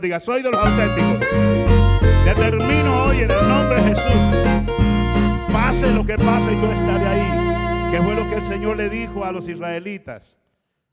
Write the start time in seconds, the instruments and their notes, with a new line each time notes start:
0.53 steel-string acoustic guitar D#5
0.62 upright bass A#1, steel-string acoustic guitar F3 G#3 C#4 F4 A#4 F5, violin C#5
0.98 steel-string acoustic guitar F3 G#3 C#4 F4 A#4
1.21 violin A#4, steel-string acoustic guitar C#5
1.32 upright bass G#1, steel-string acoustic guitar F3 G#3 C#4 F4 A#4
1.54 steel-string acoustic guitar C#4 F4 A#4
1.66 upright bass F#1, steel-string acoustic guitar F3 G#3 C#4 F4 A#4
1.70 violin F4
2.01 upright bass F1, steel-string acoustic guitar F3 C4 D#4 A4 C5, violin A4
2.35 upright bass F1, steel-string acoustic guitar F3 C4 D#4 A4, violin F4
2.59 violin F4, steel-string acoustic guitar A4
2.70 upright bass F#1, steel-string acoustic guitar F3 C4 D#4 A4
2.92 steel-string acoustic guitar C4 D#4 A4
3.06 upright bass A1, steel-string acoustic guitar F3 C4 D#4 A4
3.27 violin C5, steel-string acoustic guitar D#5
3.39 upright bass A#1, steel-string acoustic guitar F3 G#3 C#4 F4 A#4
3.76 steel-string acoustic guitar F3 G#3 C#4 F4 A#4
3.94 violin C#5, steel-string acoustic guitar F5
4.08 upright bass F1, steel-string acoustic guitar F3 G#3 C#4 F4 A#4
4.31 steel-string acoustic guitar C#4 F4 A#4 C#5, violin A#4
4.44 steel-string acoustic guitar F3 G#3 C#4 F4 A#4 C5, violin G#4
4.67 violin F4, steel-string acoustic guitar A#4
4.78 upright bass A#1, steel-string acoustic guitar F3 G#3 C#4 F4 A#4
5.14 steel-string acoustic guitar F3 G#3 C#4 F4 A#4
5.48 upright bass F1, steel-string acoustic guitar F3 G#3 C#4 F4 A#4
5.70 steel-string acoustic guitar C#4 F4 A#4
5.84 steel-string acoustic guitar F3 G#3 C#4 F4 A#4
6.17 upright bass A#1, steel-string acoustic guitar A#2 F3 G#3 C#4 A#4, violin F4
6.22 steel-string acoustic guitar F4 A#4